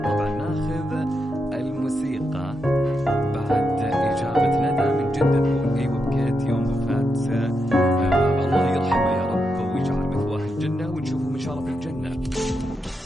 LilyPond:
<<
  \new Staff \with { instrumentName = "Grand piano" } { \time 6/8 \key des \major \tempo 4. = 47 <c'' aes''>2~ <c'' aes''>8 r8 | <f' des''>8 <aes' f''>8 <bes' ges''>8 <des'' aes''>8 <bes' ges''>8 <aes' f''>8 | <des' bes'>2 r4 | <ges' des''>8 <aes' f''>8 <bes' ges''>8 <des'' bes''>4.~ |
<des'' bes''>2 r8 <c' a'>8 | }
  \new Staff \with { instrumentName = "Grand piano" } { \clef bass \time 6/8 \key des \major aes,8 ees8 c'8 ees'8 c'8 ees8 | des,8 aes,8 des8 f8 des8 aes,8 | des,8 bes,8 des8 bes,8 des8 bes,8 | ges,8 des8 ges8 bes8 ges8 des8 |
aes,8 ees8 c8 f,8 c8 a8 | }
>>